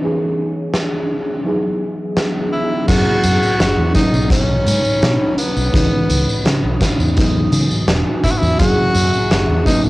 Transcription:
0.00 1.38 E3 medium
0.00 1.44 E3 medium
0.00 1.38 B3 medium
0.00 1.38 C#4 medium
0.00 1.42 D#4 medium
0.00 1.39 D#4 medium
0.00 1.44 G#4 medium
0.00 1.41 C#5 medium
0.04 1.39 G#4 medium
0.74 snare loud
1.44 2.87 E3 medium
1.44 2.81 F#3 medium
1.44 2.87 F#3 medium
1.44 2.81 B3 medium
1.44 2.87 B3 medium
1.44 2.81 D#4 medium
1.44 2.82 E4 medium
1.44 2.87 G#4 medium
1.44 2.82 G#4 medium
1.44 2.87 D#5 medium
2.17 snare loud
2.52 2.86 E4 medium
2.87 3.03 F#2 loud
2.87 3.88 F#3 medium
2.87 3.88 A#3 medium
2.87 3.88 C#4 medium
2.87 3.94 E4 medium
2.87 3.89 E4 medium
2.87 3.91 F#4 loud
2.87 3.94 G#4 medium
2.87 3.89 G#4 medium
2.87 3.94 F#5 medium
2.87 5.71 A#5 medium
2.87 kick loud
2.87 closed hi-hat medium
2.87 crash loud
2.87 tambourine soft
3.23 3.39 F#2 medium
3.23 closed hi-hat medium
3.23 tambourine medium
3.43 tambourine soft
3.60 3.74 F#1 loud
3.60 snare loud
3.60 closed hi-hat medium
3.60 tambourine soft
3.78 3.92 E2 medium
3.93 5.66 F#3 medium
3.93 5.66 A#3 medium
3.93 5.67 B3 medium
3.93 5.67 C#4 medium
3.93 5.72 D#4 medium
3.93 4.28 D#4 loud
3.93 5.67 D#4 loud
3.93 7.13 C#5 medium
3.93 7.13 B5 medium
3.93 kick loud
3.93 closed hi-hat medium
3.93 tambourine medium
4.14 4.61 B1 medium
4.14 tambourine soft
4.30 5.34 C#4 loud
4.30 kick loud
4.30 closed hi-hat loud
4.30 tambourine soft
4.67 4.81 G#2 loud
4.67 closed hi-hat medium
4.67 tambourine medium
4.85 muted fingered electric bass stroke soft
4.85 tambourine soft
5.02 5.17 B2 medium
5.02 snare loud
5.02 closed hi-hat medium
5.02 tambourine soft
5.38 6.77 B3 medium
5.38 closed hi-hat medium
5.38 tambourine medium
5.56 5.70 B1 loud
5.56 tambourine soft
5.72 5.89 C#2 loud
5.72 7.09 E3 medium
5.72 7.15 E3 medium
5.72 7.09 G#3 medium
5.72 7.10 B3 medium
5.72 7.10 C#4 medium
5.72 7.11 D#4 medium
5.72 8.57 D#6 medium
5.72 kick loud
5.72 closed hi-hat medium
5.72 tambourine soft
6.09 6.24 C#2 medium
6.09 closed hi-hat medium
6.09 tambourine medium
6.28 muted fingered electric bass stroke soft
6.28 tambourine soft
6.45 6.60 C#3 loud
6.45 snare loud
6.45 closed hi-hat medium
6.45 tambourine soft
6.63 6.78 B1 medium
6.81 kick loud
6.81 snare medium
6.81 closed hi-hat medium
6.81 tambourine medium
6.99 7.47 E2 medium
6.99 tambourine soft
7.15 8.52 E3 medium
7.15 8.52 F#3 medium
7.15 8.53 G#3 medium
7.15 8.53 B3 medium
7.15 8.53 D#4 medium
7.15 9.64 F#4 medium
7.15 9.64 G#5 medium
7.15 kick loud
7.15 closed hi-hat loud
7.15 tambourine soft
7.52 7.67 C#3 loud
7.52 closed hi-hat medium
7.52 tambourine medium
7.70 muted fingered electric bass stroke soft
7.70 tambourine soft
7.88 8.03 E1 loud
7.88 snare loud
7.88 closed hi-hat medium
7.88 tambourine soft
8.24 8.33 E4 loud
8.24 kick medium
8.24 closed hi-hat medium
8.24 tambourine medium
8.31 8.40 F#4 medium
8.38 8.56 E2 loud
8.38 8.59 E4 loud
8.43 tambourine soft
8.58 8.75 F#2 loud
8.58 9.59 F#3 medium
8.58 9.59 A#3 medium
8.58 9.60 C#4 medium
8.58 9.60 E4 medium
8.58 9.63 F#4 loud
8.58 9.60 G#4 medium
8.58 9.65 E5 medium
8.58 9.66 A#5 medium
8.58 kick loud
8.58 closed hi-hat loud
8.58 tambourine soft
8.95 9.10 F#2 medium
8.95 closed hi-hat medium
8.95 tambourine medium
9.14 tambourine soft
9.31 9.46 F#1 loud
9.31 snare loud
9.31 closed hi-hat medium
9.31 tambourine soft
9.49 9.63 E2 medium
9.65 9.89 F#3 medium
9.65 9.89 A#3 medium
9.65 9.89 B3 medium
9.65 9.89 C#4 medium
9.65 9.82 D#4 loud
9.65 9.89 D#4 medium
9.65 9.89 D#4 loud
9.65 9.89 C#5 medium
9.65 9.89 A#5 medium
9.65 9.89 B5 medium
9.65 kick loud
9.65 closed hi-hat medium
9.65 tambourine medium
9.84 9.89 B1 medium
9.84 tambourine soft

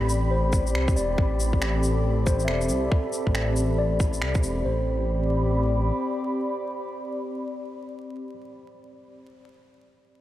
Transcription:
0.00 0.75 A1 medium
0.00 4.65 C4 medium
0.00 4.65 G4 medium
0.00 4.66 D5 medium
0.00 1.58 B5 medium
0.00 4.66 B5 medium
0.09 shaker medium
0.31 1.56 C5 medium
0.53 kick loud
0.53 shaker medium
0.67 shaker soft
0.73 0.97 C2 medium
0.73 finger snap loud
0.88 kick loud
0.88 shaker soft
0.96 1.16 E1 medium
0.96 2.21 D5 medium
0.96 shaker medium
1.18 2.47 A1 loud
1.18 kick loud
1.40 shaker medium
1.46 4.65 A4 medium
1.53 kick medium
1.62 finger snap loud
1.83 shaker medium
2.26 3.52 C5 medium
2.26 kick loud
2.26 shaker soft
2.40 shaker soft
2.45 2.71 E1 medium
2.45 3.67 E5 soft
2.45 finger snap loud
2.61 shaker soft
2.69 2.90 C2 medium
2.69 shaker medium
2.92 kick loud
3.13 shaker soft
3.27 4.23 A1 medium
3.27 kick medium
3.35 finger snap loud
3.56 shaker medium
3.78 4.83 D5 medium
4.00 kick loud
4.00 shaker medium
4.13 shaker soft
4.21 4.45 C2 medium
4.21 finger snap loud
4.35 kick loud
4.35 shaker soft
4.43 4.64 E1 medium
4.43 shaker soft
4.65 5.92 A1 medium
4.65 8.34 C4 medium
4.65 8.33 C5 medium
4.75 8.43 G4 medium
4.81 8.48 B5 medium
4.87 8.54 D5 medium

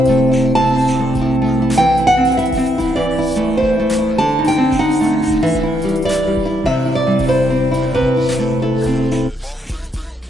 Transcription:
0.00 0.52 C3 medium
0.00 0.68 C4 medium
0.00 0.30 E4 medium
0.00 0.53 E5 medium
0.09 0.98 A3 medium
0.31 1.20 E4 medium
0.55 1.76 C3 medium
0.55 1.75 A5 loud
0.76 1.69 C4 medium
0.99 1.41 A3 medium
1.21 1.61 E4 medium
1.42 1.80 A3 medium
1.62 1.81 E4 medium
1.77 2.94 E3 medium
1.77 2.07 G5 loud
1.98 2.37 E4 medium
2.07 2.36 F#5 loud
2.17 2.56 C4 medium
2.37 2.77 E4 medium
2.37 2.95 E5 loud
2.57 2.98 C4 medium
2.78 2.98 E4 medium
2.96 4.15 E3 medium
2.96 3.55 D5 loud
3.19 3.56 E4 medium
3.36 3.78 A3 medium
3.57 3.97 E4 medium
3.57 4.17 C5 loud
3.80 4.20 A3 medium
3.99 4.18 E4 medium
4.18 5.39 D3 medium
4.18 4.47 A5 loud
4.39 4.58 D#4 medium
4.48 4.79 G5 loud
4.58 4.79 C4 medium
4.79 5.22 D#4 medium
4.79 5.40 F#5 loud
5.01 5.42 A3 medium
5.23 5.44 D#4 medium
5.43 6.64 E3 medium
5.43 6.03 E5 loud
5.63 6.04 E4 medium
5.84 6.25 G3 medium
6.05 6.44 E4 medium
6.05 6.65 D5 loud
6.27 6.68 G3 medium
6.46 6.66 E4 medium
6.66 7.91 C3 medium
6.66 6.95 E5 loud
6.86 7.27 E4 medium
6.95 7.27 D5 medium
7.07 7.95 G3 medium
7.29 7.70 E4 medium
7.29 7.92 C5 medium
7.50 7.95 C4 medium
7.71 7.95 E4 medium
7.95 9.31 C3 medium
7.95 8.61 B4 loud
8.17 8.62 E4 medium
8.39 9.31 A3 medium
8.62 9.10 E4 medium
8.62 9.31 A4 medium
8.87 9.31 C4 soft
9.12 9.31 E4 soft

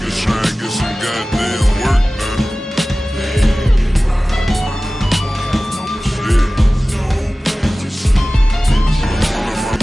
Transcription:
0.00 0.25 F#2 medium
0.09 snare soft
0.09 ride medium
0.27 0.78 A#2 loud
0.27 kick medium
0.27 snare loud
0.27 ride medium
0.61 0.80 A5 loud
0.61 snare medium
0.74 snare medium
0.80 1.30 A2 medium
0.80 0.98 F5 loud
0.80 kick medium
0.80 snare soft
0.80 crash medium
0.80 ride medium
1.00 1.15 C5 loud
1.14 1.32 A5 loud
1.14 snare soft
1.14 ride medium
1.32 1.83 F#2 medium
1.32 1.50 F5 medium
1.32 kick medium
1.32 snare loud
1.32 ride medium
1.52 1.68 C5 loud
1.66 1.85 A5 loud
1.66 snare soft
1.66 ride medium
1.85 2.36 E2 medium
1.85 2.02 F5 loud
1.85 kick medium
1.85 snare soft
1.85 ride medium
2.04 2.20 C5 medium
2.19 3.75 C#5 loud
2.19 snare soft
2.19 ride medium
2.37 2.88 D2 loud
2.37 kick medium
2.37 snare loud
2.37 ride medium
2.71 snare soft
2.71 ride medium
2.89 3.40 C#2 medium
2.89 kick medium
2.89 snare soft
2.89 ride medium
3.24 snare soft
3.24 ride medium
3.42 3.93 B1 medium
3.42 kick medium
3.42 snare loud
3.42 ride medium
3.77 snare soft
3.77 ride medium
3.95 4.46 A1 medium
3.95 kick medium
3.95 snare soft
3.95 ride medium
4.29 4.48 E5 loud
4.29 snare soft
4.29 ride medium
4.48 4.98 F#1 loud
4.48 4.67 F#5 medium
4.48 kick medium
4.48 snare loud
4.48 ride medium
4.67 5.00 A5 loud
4.82 snare soft
4.82 ride medium
5.00 5.51 G1 medium
5.00 5.20 B5 medium
5.00 kick medium
5.00 snare soft
5.00 ride medium
5.20 5.36 D6 loud
5.35 snare soft
5.35 ride medium
5.39 6.90 D6 loud
5.53 6.03 D2 medium
5.53 kick medium
5.53 snare loud
5.53 ride medium
5.87 snare soft
5.87 ride medium
6.05 6.36 B1 medium
6.05 kick loud
6.05 snare soft
6.05 ride medium
6.38 muted upright bass stroke soft
6.38 snare soft
6.38 ride medium
6.57 7.08 C2 loud
6.57 kick medium
6.57 snare loud
6.57 ride medium
6.92 snare soft
6.92 ride medium
7.10 7.61 D2 medium
7.10 kick medium
7.10 snare soft
7.10 ride medium
7.45 snare soft
7.45 ride medium
7.63 8.13 F#2 medium
7.63 kick medium
7.63 snare loud
7.63 ride medium
7.97 snare soft
7.97 ride medium
8.15 8.66 A2 medium
8.15 8.33 C6 loud
8.15 kick medium
8.15 snare soft
8.15 ride medium
8.34 8.50 A5 loud
8.50 8.69 F5 medium
8.50 snare soft
8.50 ride medium
8.68 9.18 C#3 loud
8.68 8.86 C6 loud
8.68 kick medium
8.68 snare medium
8.86 9.20 A5 loud
8.86 mid tom medium
9.03 floor tom loud
9.20 9.71 F#2 medium
9.20 kick medium
9.20 snare soft
9.20 crash loud
9.55 9.72 A5 medium
9.55 snare soft
9.55 ride medium
9.73 9.76 E2 medium

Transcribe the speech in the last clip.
just trying to get some goddamn work, man. They ride, ride, won't have no plans. No plans with stupid bitches. I'm on my